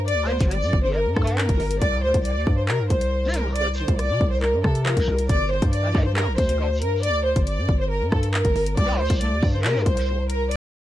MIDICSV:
0, 0, Header, 1, 4, 480
1, 0, Start_track
1, 0, Key_signature, -2, "minor"
1, 0, Tempo, 434783
1, 86, Time_signature, 4, 2, 24, 8
1, 11655, End_track
2, 0, Start_track
2, 0, Title_t, "Violin section"
2, 0, Program_c, 0, 48
2, 87, Note_on_c, 0, 74, 106
2, 286, Note_off_c, 0, 74, 0
2, 327, Note_on_c, 0, 72, 78
2, 526, Note_off_c, 0, 72, 0
2, 567, Note_on_c, 0, 74, 85
2, 905, Note_off_c, 0, 74, 0
2, 925, Note_on_c, 0, 72, 83
2, 1025, Note_off_c, 0, 72, 0
2, 1046, Note_on_c, 0, 70, 91
2, 1245, Note_off_c, 0, 70, 0
2, 1287, Note_on_c, 0, 69, 77
2, 1486, Note_off_c, 0, 69, 0
2, 1527, Note_on_c, 0, 70, 87
2, 1978, Note_off_c, 0, 70, 0
2, 2004, Note_on_c, 0, 74, 101
2, 2204, Note_off_c, 0, 74, 0
2, 2247, Note_on_c, 0, 72, 89
2, 2446, Note_off_c, 0, 72, 0
2, 2487, Note_on_c, 0, 74, 81
2, 2825, Note_off_c, 0, 74, 0
2, 2848, Note_on_c, 0, 72, 74
2, 2947, Note_off_c, 0, 72, 0
2, 2966, Note_on_c, 0, 70, 96
2, 3165, Note_off_c, 0, 70, 0
2, 3206, Note_on_c, 0, 72, 81
2, 3657, Note_off_c, 0, 72, 0
2, 3687, Note_on_c, 0, 70, 93
2, 3886, Note_off_c, 0, 70, 0
2, 3927, Note_on_c, 0, 74, 113
2, 4126, Note_off_c, 0, 74, 0
2, 4168, Note_on_c, 0, 72, 81
2, 4366, Note_off_c, 0, 72, 0
2, 4406, Note_on_c, 0, 74, 93
2, 4744, Note_off_c, 0, 74, 0
2, 4766, Note_on_c, 0, 72, 73
2, 4866, Note_off_c, 0, 72, 0
2, 4886, Note_on_c, 0, 70, 86
2, 5085, Note_off_c, 0, 70, 0
2, 5127, Note_on_c, 0, 69, 82
2, 5326, Note_off_c, 0, 69, 0
2, 5367, Note_on_c, 0, 70, 83
2, 5818, Note_off_c, 0, 70, 0
2, 5847, Note_on_c, 0, 74, 103
2, 6046, Note_off_c, 0, 74, 0
2, 6086, Note_on_c, 0, 72, 84
2, 6285, Note_off_c, 0, 72, 0
2, 6325, Note_on_c, 0, 74, 83
2, 6664, Note_off_c, 0, 74, 0
2, 6686, Note_on_c, 0, 72, 76
2, 6786, Note_off_c, 0, 72, 0
2, 6806, Note_on_c, 0, 70, 99
2, 7005, Note_off_c, 0, 70, 0
2, 7048, Note_on_c, 0, 72, 85
2, 7498, Note_off_c, 0, 72, 0
2, 7526, Note_on_c, 0, 70, 88
2, 7725, Note_off_c, 0, 70, 0
2, 7767, Note_on_c, 0, 74, 110
2, 7966, Note_off_c, 0, 74, 0
2, 8007, Note_on_c, 0, 72, 80
2, 8206, Note_off_c, 0, 72, 0
2, 8247, Note_on_c, 0, 74, 86
2, 8585, Note_off_c, 0, 74, 0
2, 8608, Note_on_c, 0, 72, 85
2, 8707, Note_off_c, 0, 72, 0
2, 8727, Note_on_c, 0, 70, 91
2, 8926, Note_off_c, 0, 70, 0
2, 8967, Note_on_c, 0, 69, 78
2, 9166, Note_off_c, 0, 69, 0
2, 9208, Note_on_c, 0, 70, 84
2, 9658, Note_off_c, 0, 70, 0
2, 9687, Note_on_c, 0, 74, 100
2, 9886, Note_off_c, 0, 74, 0
2, 9929, Note_on_c, 0, 72, 92
2, 10127, Note_off_c, 0, 72, 0
2, 10168, Note_on_c, 0, 74, 79
2, 10506, Note_off_c, 0, 74, 0
2, 10529, Note_on_c, 0, 72, 71
2, 10628, Note_off_c, 0, 72, 0
2, 10647, Note_on_c, 0, 70, 97
2, 10846, Note_off_c, 0, 70, 0
2, 10886, Note_on_c, 0, 72, 83
2, 11337, Note_off_c, 0, 72, 0
2, 11366, Note_on_c, 0, 70, 96
2, 11565, Note_off_c, 0, 70, 0
2, 11605, Note_on_c, 0, 74, 111
2, 11655, Note_off_c, 0, 74, 0
2, 11655, End_track
3, 0, Start_track
3, 0, Title_t, "808-style bass"
3, 0, Program_c, 1, 38
3, 0, Note_on_c, 1, 43, 103
3, 148, Note_on_c, 1, 38, 104
3, 164, Note_off_c, 1, 43, 0
3, 432, Note_off_c, 1, 38, 0
3, 448, Note_on_c, 1, 31, 107
3, 687, Note_on_c, 1, 43, 99
3, 704, Note_off_c, 1, 31, 0
3, 801, Note_off_c, 1, 43, 0
3, 807, Note_on_c, 1, 31, 112
3, 1167, Note_on_c, 1, 43, 97
3, 1183, Note_off_c, 1, 31, 0
3, 1280, Note_off_c, 1, 43, 0
3, 1286, Note_on_c, 1, 43, 106
3, 1631, Note_off_c, 1, 43, 0
3, 1646, Note_on_c, 1, 31, 104
3, 1761, Note_off_c, 1, 31, 0
3, 1767, Note_on_c, 1, 31, 101
3, 1997, Note_off_c, 1, 31, 0
3, 2005, Note_on_c, 1, 36, 113
3, 2246, Note_on_c, 1, 38, 96
3, 2263, Note_off_c, 1, 36, 0
3, 2360, Note_off_c, 1, 38, 0
3, 2366, Note_on_c, 1, 36, 112
3, 2605, Note_on_c, 1, 39, 97
3, 2622, Note_off_c, 1, 36, 0
3, 2720, Note_off_c, 1, 39, 0
3, 2726, Note_on_c, 1, 43, 108
3, 2966, Note_on_c, 1, 48, 103
3, 2982, Note_off_c, 1, 43, 0
3, 3085, Note_on_c, 1, 43, 99
3, 3101, Note_off_c, 1, 48, 0
3, 3199, Note_off_c, 1, 43, 0
3, 3206, Note_on_c, 1, 36, 107
3, 4243, Note_off_c, 1, 36, 0
3, 4286, Note_on_c, 1, 36, 106
3, 4525, Note_on_c, 1, 48, 97
3, 4542, Note_off_c, 1, 36, 0
3, 4640, Note_off_c, 1, 48, 0
3, 4645, Note_on_c, 1, 36, 108
3, 5005, Note_on_c, 1, 43, 99
3, 5021, Note_off_c, 1, 36, 0
3, 5119, Note_off_c, 1, 43, 0
3, 5126, Note_on_c, 1, 48, 107
3, 5472, Note_off_c, 1, 48, 0
3, 5487, Note_on_c, 1, 36, 102
3, 5601, Note_off_c, 1, 36, 0
3, 5606, Note_on_c, 1, 36, 109
3, 5837, Note_off_c, 1, 36, 0
3, 5845, Note_on_c, 1, 31, 114
3, 6191, Note_off_c, 1, 31, 0
3, 6207, Note_on_c, 1, 43, 106
3, 6552, Note_off_c, 1, 43, 0
3, 6566, Note_on_c, 1, 43, 107
3, 6925, Note_on_c, 1, 34, 95
3, 6942, Note_off_c, 1, 43, 0
3, 7040, Note_off_c, 1, 34, 0
3, 7046, Note_on_c, 1, 38, 108
3, 7525, Note_on_c, 1, 43, 100
3, 7541, Note_off_c, 1, 38, 0
3, 7825, Note_on_c, 1, 38, 105
3, 7841, Note_off_c, 1, 43, 0
3, 8110, Note_off_c, 1, 38, 0
3, 8127, Note_on_c, 1, 31, 111
3, 8366, Note_on_c, 1, 43, 96
3, 8383, Note_off_c, 1, 31, 0
3, 8480, Note_off_c, 1, 43, 0
3, 8487, Note_on_c, 1, 31, 109
3, 8845, Note_on_c, 1, 43, 99
3, 8862, Note_off_c, 1, 31, 0
3, 8960, Note_off_c, 1, 43, 0
3, 8967, Note_on_c, 1, 43, 110
3, 9312, Note_off_c, 1, 43, 0
3, 9326, Note_on_c, 1, 31, 101
3, 9441, Note_off_c, 1, 31, 0
3, 9446, Note_on_c, 1, 31, 104
3, 9676, Note_off_c, 1, 31, 0
3, 9686, Note_on_c, 1, 36, 113
3, 9925, Note_on_c, 1, 38, 97
3, 9942, Note_off_c, 1, 36, 0
3, 10040, Note_off_c, 1, 38, 0
3, 10047, Note_on_c, 1, 36, 112
3, 10287, Note_on_c, 1, 39, 97
3, 10303, Note_off_c, 1, 36, 0
3, 10400, Note_off_c, 1, 39, 0
3, 10408, Note_on_c, 1, 43, 112
3, 10646, Note_on_c, 1, 48, 100
3, 10663, Note_off_c, 1, 43, 0
3, 10767, Note_on_c, 1, 43, 101
3, 10783, Note_off_c, 1, 48, 0
3, 10880, Note_off_c, 1, 43, 0
3, 10887, Note_on_c, 1, 36, 105
3, 11655, Note_off_c, 1, 36, 0
3, 11655, End_track
4, 0, Start_track
4, 0, Title_t, "Drums"
4, 88, Note_on_c, 9, 42, 92
4, 198, Note_off_c, 9, 42, 0
4, 447, Note_on_c, 9, 42, 81
4, 448, Note_on_c, 9, 36, 111
4, 558, Note_off_c, 9, 36, 0
4, 558, Note_off_c, 9, 42, 0
4, 567, Note_on_c, 9, 42, 90
4, 677, Note_off_c, 9, 42, 0
4, 807, Note_on_c, 9, 36, 104
4, 917, Note_off_c, 9, 36, 0
4, 1286, Note_on_c, 9, 36, 108
4, 1286, Note_on_c, 9, 37, 112
4, 1396, Note_off_c, 9, 37, 0
4, 1397, Note_off_c, 9, 36, 0
4, 1405, Note_on_c, 9, 42, 90
4, 1516, Note_off_c, 9, 42, 0
4, 1525, Note_on_c, 9, 39, 124
4, 1635, Note_off_c, 9, 39, 0
4, 1645, Note_on_c, 9, 42, 71
4, 1646, Note_on_c, 9, 36, 100
4, 1755, Note_off_c, 9, 42, 0
4, 1757, Note_off_c, 9, 36, 0
4, 1765, Note_on_c, 9, 46, 58
4, 1875, Note_off_c, 9, 46, 0
4, 1885, Note_on_c, 9, 42, 88
4, 1995, Note_off_c, 9, 42, 0
4, 2004, Note_on_c, 9, 42, 90
4, 2005, Note_on_c, 9, 36, 117
4, 2115, Note_off_c, 9, 42, 0
4, 2116, Note_off_c, 9, 36, 0
4, 2365, Note_on_c, 9, 42, 81
4, 2366, Note_on_c, 9, 36, 107
4, 2476, Note_off_c, 9, 42, 0
4, 2477, Note_off_c, 9, 36, 0
4, 2485, Note_on_c, 9, 42, 89
4, 2596, Note_off_c, 9, 42, 0
4, 2726, Note_on_c, 9, 36, 107
4, 2836, Note_off_c, 9, 36, 0
4, 2964, Note_on_c, 9, 39, 120
4, 3074, Note_off_c, 9, 39, 0
4, 3205, Note_on_c, 9, 42, 82
4, 3206, Note_on_c, 9, 36, 111
4, 3315, Note_off_c, 9, 42, 0
4, 3316, Note_off_c, 9, 36, 0
4, 3325, Note_on_c, 9, 42, 93
4, 3436, Note_off_c, 9, 42, 0
4, 3685, Note_on_c, 9, 42, 81
4, 3796, Note_off_c, 9, 42, 0
4, 3926, Note_on_c, 9, 42, 90
4, 4036, Note_off_c, 9, 42, 0
4, 4285, Note_on_c, 9, 42, 79
4, 4286, Note_on_c, 9, 36, 110
4, 4396, Note_off_c, 9, 42, 0
4, 4397, Note_off_c, 9, 36, 0
4, 4405, Note_on_c, 9, 37, 71
4, 4406, Note_on_c, 9, 42, 90
4, 4516, Note_off_c, 9, 37, 0
4, 4516, Note_off_c, 9, 42, 0
4, 4646, Note_on_c, 9, 36, 109
4, 4756, Note_off_c, 9, 36, 0
4, 4885, Note_on_c, 9, 39, 69
4, 4995, Note_off_c, 9, 39, 0
4, 5125, Note_on_c, 9, 37, 112
4, 5126, Note_on_c, 9, 36, 111
4, 5235, Note_off_c, 9, 37, 0
4, 5236, Note_off_c, 9, 36, 0
4, 5246, Note_on_c, 9, 42, 91
4, 5356, Note_off_c, 9, 42, 0
4, 5365, Note_on_c, 9, 39, 123
4, 5475, Note_off_c, 9, 39, 0
4, 5485, Note_on_c, 9, 42, 69
4, 5486, Note_on_c, 9, 36, 98
4, 5596, Note_off_c, 9, 42, 0
4, 5597, Note_off_c, 9, 36, 0
4, 5725, Note_on_c, 9, 42, 89
4, 5835, Note_off_c, 9, 42, 0
4, 5845, Note_on_c, 9, 36, 115
4, 5845, Note_on_c, 9, 42, 92
4, 5955, Note_off_c, 9, 42, 0
4, 5956, Note_off_c, 9, 36, 0
4, 6206, Note_on_c, 9, 42, 85
4, 6207, Note_on_c, 9, 36, 108
4, 6317, Note_off_c, 9, 36, 0
4, 6317, Note_off_c, 9, 42, 0
4, 6326, Note_on_c, 9, 42, 94
4, 6436, Note_off_c, 9, 42, 0
4, 6566, Note_on_c, 9, 36, 106
4, 6677, Note_off_c, 9, 36, 0
4, 6806, Note_on_c, 9, 39, 121
4, 6916, Note_off_c, 9, 39, 0
4, 7046, Note_on_c, 9, 36, 110
4, 7046, Note_on_c, 9, 42, 79
4, 7156, Note_off_c, 9, 36, 0
4, 7156, Note_off_c, 9, 42, 0
4, 7165, Note_on_c, 9, 42, 94
4, 7276, Note_off_c, 9, 42, 0
4, 7526, Note_on_c, 9, 42, 83
4, 7636, Note_off_c, 9, 42, 0
4, 7765, Note_on_c, 9, 42, 91
4, 7875, Note_off_c, 9, 42, 0
4, 8126, Note_on_c, 9, 42, 84
4, 8127, Note_on_c, 9, 36, 109
4, 8236, Note_off_c, 9, 42, 0
4, 8237, Note_off_c, 9, 36, 0
4, 8246, Note_on_c, 9, 42, 90
4, 8356, Note_off_c, 9, 42, 0
4, 8486, Note_on_c, 9, 36, 109
4, 8597, Note_off_c, 9, 36, 0
4, 8966, Note_on_c, 9, 37, 114
4, 8967, Note_on_c, 9, 36, 110
4, 9076, Note_off_c, 9, 37, 0
4, 9077, Note_off_c, 9, 36, 0
4, 9086, Note_on_c, 9, 42, 94
4, 9197, Note_off_c, 9, 42, 0
4, 9206, Note_on_c, 9, 39, 125
4, 9317, Note_off_c, 9, 39, 0
4, 9326, Note_on_c, 9, 42, 70
4, 9327, Note_on_c, 9, 36, 94
4, 9437, Note_off_c, 9, 42, 0
4, 9438, Note_off_c, 9, 36, 0
4, 9446, Note_on_c, 9, 46, 58
4, 9557, Note_off_c, 9, 46, 0
4, 9566, Note_on_c, 9, 42, 89
4, 9676, Note_off_c, 9, 42, 0
4, 9686, Note_on_c, 9, 36, 114
4, 9686, Note_on_c, 9, 42, 90
4, 9797, Note_off_c, 9, 36, 0
4, 9797, Note_off_c, 9, 42, 0
4, 10046, Note_on_c, 9, 42, 84
4, 10047, Note_on_c, 9, 36, 109
4, 10157, Note_off_c, 9, 42, 0
4, 10158, Note_off_c, 9, 36, 0
4, 10167, Note_on_c, 9, 42, 94
4, 10277, Note_off_c, 9, 42, 0
4, 10407, Note_on_c, 9, 36, 104
4, 10518, Note_off_c, 9, 36, 0
4, 10647, Note_on_c, 9, 39, 120
4, 10757, Note_off_c, 9, 39, 0
4, 10887, Note_on_c, 9, 36, 110
4, 10887, Note_on_c, 9, 42, 80
4, 10997, Note_off_c, 9, 42, 0
4, 10998, Note_off_c, 9, 36, 0
4, 11008, Note_on_c, 9, 42, 92
4, 11118, Note_off_c, 9, 42, 0
4, 11367, Note_on_c, 9, 42, 82
4, 11477, Note_off_c, 9, 42, 0
4, 11607, Note_on_c, 9, 42, 88
4, 11655, Note_off_c, 9, 42, 0
4, 11655, End_track
0, 0, End_of_file